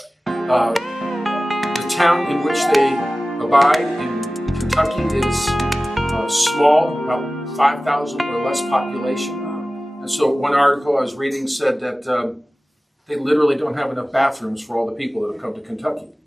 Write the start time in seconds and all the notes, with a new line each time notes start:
0.26 F3 G#3 C4 F4
0.76 C5, finger snap
1.01 F3 G#3 C4 F4
1.26 G#4
1.51 G#4
1.63 F3 G#3 C4 F4, finger snap
1.76 finger snap
2.00 G4
2.25 F3 A#3 D4 F4
2.50 F4
2.75 finger snap
2.99 F3 A#3 D4 F4
3.49 D5
3.61 F3 A#3 D4 G4, finger snap
3.74 F5, finger snap
3.98 F3 G#3 C4 F4 C6
4.23 closed hi-hat
4.36 closed hi-hat
4.48 F1
4.61 closed hi-hat
4.73 C5, finger snap, closed hi-hat
4.85 closed hi-hat
4.97 D2 F3 G#3 C4 F4
5.10 F1, closed hi-hat
5.23 G#4, closed hi-hat
5.35 closed hi-hat
5.47 F1 G#4
5.59 F3 G#3 C4 F4, finger snap, closed hi-hat
5.72 finger snap, closed hi-hat
5.84 closed hi-hat
5.97 F1 A#4
6.09 closed hi-hat
6.22 D#3 A#3 C4 G4
6.47 A#4
8.20 G#3 C4 F4